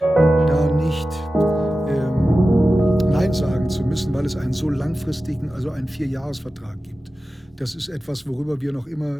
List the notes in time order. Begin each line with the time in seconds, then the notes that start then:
Already playing: D#2 D#3 A#3 F#4 A#4 C#5 D#5 F#5
0.16 D#2 B4
1.35 D#3 G#3 G#4
2.16 D#1
2.27 A#1
2.38 F#3
2.48 A#3
2.59 D#4
2.69 F#4
2.79 D#5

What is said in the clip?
da nicht ähm, Nein sagen zu müssen, weil es einen so langfristigen, also einen Vierjahresvertrag gibt. Das ist etwas, worüber wir noch immer